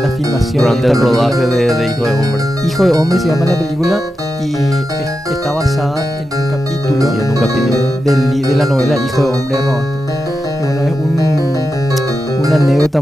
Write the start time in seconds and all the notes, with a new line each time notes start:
Already playing: C3 G#5
0.24 A#2 F#5
0.59 C3 D#5
0.94 A2 F5
1.14 F#5
1.32 F3 F5
1.51 D#5
1.69 D#3 F5
1.87 F#5
2.04 C#3 G#5
2.23 F#5
2.39 F5
2.57 D#5
2.75 F5
2.94 F#5
3.11 A#2 F5
3.29 C#3
3.47 D#3 D#5
3.83 F3 C#5
4.19 D#3 D#5
4.54 C#3
4.72 F5
4.89 D#3 F#5
5.07 G#5
5.26 F3 F5
5.42 D#5
5.61 C#3 F5
5.96 D#3 F#5
6.31 C#3 F5
6.66 D#5
6.84 C3
7.01 A#2 F5
7.19 C#3
7.36 A#2 C#5
7.44 D#5
7.49 C#5
7.55 A#2
7.72 C3 D#5
8.08 C#3 F5
8.44 C3 F#5
8.61 F5
8.79 A#2 D#5
8.96 C#5
9.13 C3 C5
9.34 D#5
9.53 C#3 C#5
10.08 D#3
10.26 F3
10.44 D#3
10.63 C#3
11.18 D#3
11.38 F3
11.55 D#3
11.72 C#3
11.90 C3 C#5
12.08 A#2 D#5
12.27 C3
12.44 C#3 F5
12.61 F3
12.80 F#3 D#5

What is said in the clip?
la filmación Durante de esta el película. rodaje de, de Hijo Sí, de Hombre. Hijo de Hombre se llama la película y es- está basada en un capítulo, en un de la novela Hijo de Hombre de Robastos. Y bueno, es un, una anécdota